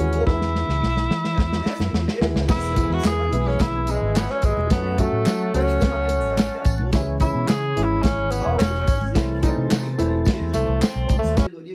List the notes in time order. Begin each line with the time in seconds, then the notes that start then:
Already playing: C#4
0.00 D#2 E3 G#3 C#4 F#4
0.13 closed hi-hat
0.26 E2 E3 G#3 B3 D#4 E4, kick, snare
0.33 E4
0.41 snare
0.55 snare
0.68 C#2, snare
0.82 B1, snare
0.97 snare
1.10 E3, snare
1.24 snare
1.38 E2, kick, snare
1.53 snare
1.65 muted fingered electric bass stroke, snare
1.79 F#2, snare
1.93 E2, snare
2.08 snare
2.21 D#2 E3 G#3 B3 E4, snare
2.34 C#2, snare
2.48 E3 G#3 B3 E4 B4 E5 G#5, kick, snare, crash, tambourine, muted conga
2.76 E3 G#3 B3 E4, kick, closed hi-hat, tambourine, muted conga
2.90 E2 F#4
3.03 E2 G#4, snare, clap, closed hi-hat, tambourine, high conga
3.32 B1 E3 G#3 B3 E4, closed hi-hat
3.48 C#4
3.59 E4, kick, snare, closed hi-hat, tambourine, muted conga, low conga
3.87 G#3, closed hi-hat, tambourine, muted conga
4.01 G#1
4.15 B3, snare, clap, closed hi-hat, tambourine, high conga
4.30 C#4, snare
4.42 G#1 G#3, kick, closed hi-hat, tambourine
4.57 E1, high conga
4.70 F#2 F#3 A3 B3 C#4 F#4 C#5 F#5 A5, kick, snare, closed hi-hat, tambourine
4.98 F#3 A3 C#4 F#4, kick, closed hi-hat, tambourine, muted conga
5.12 A2
5.26 F#3, snare, clap, closed hi-hat, tambourine, high conga
5.54 C#2 F#3 A3 C#4 F#4, closed hi-hat, tambourine
5.81 kick, snare, closed hi-hat, tambourine, muted conga
6.09 closed hi-hat, tambourine, muted conga
6.23 A1
6.37 snare, clap, closed hi-hat, tambourine, high conga
6.65 A1, kick, closed hi-hat, tambourine
6.78 B1, high conga
6.92 C#2 E3 G#3 C#4 E4 C#5 G#5, kick, snare, closed hi-hat, tambourine
7.20 E3 G#3 C#4 E4, kick, closed hi-hat, tambourine, muted conga
7.35 B2
7.48 C#3 G#4, snare, clap, closed hi-hat, tambourine, high conga
7.76 G#1 E3 G#3 C#4 E4, closed hi-hat
7.84 E4
8.02 G#1 C#4, kick, snare, closed hi-hat, tambourine, muted conga, low conga
8.31 B3, closed hi-hat, tambourine, muted conga
8.46 E1
8.58 E1 C#4, snare, clap, closed hi-hat, tambourine, high conga
8.75 snare
8.87 G#1, kick, closed hi-hat, tambourine
9.01 high conga
9.15 C2 E3 A3 C4 E4 C5 A5, kick, snare, closed hi-hat, tambourine
9.42 E3 A3 B3 D#4, kick, closed hi-hat, tambourine, muted conga
9.49 C4
9.57 C3
9.71 C3, snare, clap, closed hi-hat, tambourine, high conga
9.98 E1 E3 A3 C4 E4, closed hi-hat, tambourine
10.25 kick, snare, closed hi-hat, tambourine, muted conga, low conga
10.40 E2
10.54 C2 A3, closed hi-hat, tambourine, muted conga
10.68 C2
10.81 C4, snare, clap, closed hi-hat, tambourine, high conga
10.95 B1
11.09 C2, kick, closed hi-hat, tambourine, high conga
11.19 A3
11.23 D#2, high conga
11.37 E1 E3 G#3 B3 C#4 E4 B4 G#5, kick, snare, closed hi-hat, tambourine